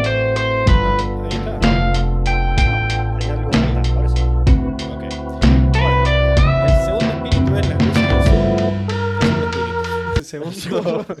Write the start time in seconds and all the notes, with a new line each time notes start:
Already playing: A1 E3 A3 C4 F#4
0.04 C5, closed hi-hat
0.36 C5, closed hi-hat
0.66 G1 G2 F3 B3 D4 E4 F4 A4 B4, kick, closed hi-hat
0.99 closed hi-hat
1.31 snare, closed hi-hat
1.61 F1 G2 F3 B3 E4 F5, snare, closed hi-hat
1.94 closed hi-hat
2.26 G5, closed hi-hat
2.58 A1 G5, kick, closed hi-hat
2.90 closed hi-hat
3.21 closed hi-hat
3.51 B1 G2 F3 B3 E4, snare, closed hi-hat
3.84 closed hi-hat
4.16 closed hi-hat
4.46 D2 D3 C4 E4 F#4 B4, kick, closed hi-hat
4.79 closed hi-hat
5.11 closed hi-hat
5.41 C2 D3 C4 F#4 B4, snare, closed hi-hat
5.74 B4, closed hi-hat
6.05 D5, closed hi-hat
6.37 E2 E5, kick, closed hi-hat, high tom
6.68 kick, closed hi-hat
7.00 snare, closed hi-hat
7.31 F#2 D3 C4 F#4 B4, closed hi-hat, mid tom
7.47 mid tom
7.63 closed hi-hat, mid tom
7.80 snare
7.94 D5, snare, closed hi-hat
8.10 floor tom
8.25 G2 F3 A3 B3 E4, kick, ride
8.58 ride
8.88 A4, ride
8.92 A#4
9.20 F2 G2 F3 B3 E4, snare, ride
9.53 ride
9.84 ride
10.16 E2, kick, ride